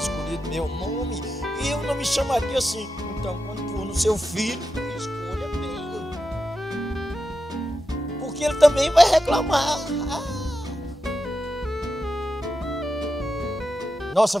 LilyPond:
<<
  \new Staff \with { instrumentName = "Grand piano" } { \time 4/4 \key a \major \tempo 4 = 153 <a'' c'''>8. r2 r8. b''8~ | b''8 r2. r8 | r1 | r1 |
r1 | r1 | r1 | r1 |
r1 | }
  \new Staff \with { instrumentName = "String section" } { \time 4/4 \key a \major << { <f'' g'' b''>1 | <e'' gis'' cis'''>1~ | <e'' gis'' cis'''>1 | r1 |
r1 | r1 | r1 | r1 |
r1 | } \\ { a''1~ | a''1~ | a''1 | r1 |
r1 | r1 | r1 | r1 |
r1 | } >> }
  \new Staff \with { instrumentName = "Alto saxophone" } { \time 4/4 \key a \major d''4 r2 r8 g'8 | gis'8 b'8 cis''8 bes'8 b'8 r4. | r1 | b'8 a'4 gis'4 fis'4 e'8~ |
e'8 g'4 g'8 bes'4. r8 | r4. a'4. f'4 | e'4 d'4 r2 | cis''8 b'4 a'4 gis'4 e'8 |
e''8 d''4 cis''4 b'4 g'8 | }
  \new Staff \with { instrumentName = "Nylon-string guitar" } { \time 4/4 \key a \major << { <b f' a'>4 <b f' a'>4 <b f' a'>8 r8 <b f' a'>8 r8 | <gis cis' e'>8 <gis cis' e'>4. <gis cis' e'>4. <gis cis' e'>8~ | <gis cis' e'>4 <gis cis' e'>4. r8 <gis cis' e'>4 | <gis cis' e'>8 <cis' e'>4. <gis cis' e'>4. <g cis'>8~ |
<g cis'>4 <g bes cis'>4. r8 <g bes cis'>8 r8 | <a c' f'>8 <a c' f'>4. <a c' f'>4 r8 <fis b d'>8~ | <fis b d'>4 <fis b d'>4 <f b cis'>8 r8 <f b cis'>8 r8 | <b e' a'>8 <b e' a'>4. <b e'>4. <c' f' a'>8~ |
<c' f' a'>4 <c' f' a'>8 r8 <b f' a'>4 <b f' a'>4 | } \\ { g2 d2 | a,2 e2 | a,2 e2 | a,2 e2 |
a,2 e2 | d2 a,2 | gis,2 g,2 | fis2 cis2 |
d2 g2 | } >> }
  \new Staff \with { instrumentName = "Upright bass" } { \clef bass \time 4/4 \key a \major g,,4. d,8 d,8 d,4. | a,,4. e,8 e,8 e,4. | a,,4. e,8 e,8 e,4. | a,,4. e,8 e,8 e,4. |
a,,4. e,8 e,8 e,4. | d,4. a,,8 a,,8 a,,4. | gis,,4. d,8 g,,8 d,4. | fis,,4. cis,8 cis,8 cis,4. |
d,4. a,,8 g,,8 d,4. | }
  \new DrumStaff \with { instrumentName = "Drums" } \drummode { \time 4/4 <hh bd>8 hh8 <hh ss>8 <hh bd>8 <hh bd>8 hh8 <hh ss>8 <hh bd>8 | <hh bd ss>8 hh8 hh8 <hh bd>8 <hh bd ss>8 hh8 hh8 <hh bd ss>8 | <hh bd>8 hh8 <hh ss>8 <hh bd>8 \tuplet 3/2 { <bd sn>8 sn8 sn8 sn8 sn8 sn8 } | <hh bd ss>8 hh8 hh8 <hh bd>8 <hh bd ss>8 hh8 hh8 <hh bd ss>8 |
<hh bd>8 hh8 <hh ss>8 <hh bd>8 <hh bd>8 hh8 <hh ss>8 <hh bd>8 | <hh bd ss>8 hh8 hh8 <hh bd>8 <hh bd ss>8 hh8 hh8 <hh bd ss>8 | <hh bd>8 hh8 <hh ss>8 <hh bd>8 <hh bd>8 hh8 <hh ss>8 <hh bd>8 | <hh bd ss>8 hh8 hh8 <hh bd>8 <hh bd ss>8 hh8 hh8 <hh bd ss>8 |
<hh bd>8 hh8 <hh ss>8 <hh bd>8 <hh bd>8 hh8 <hh ss>8 <hh bd>8 | }
>>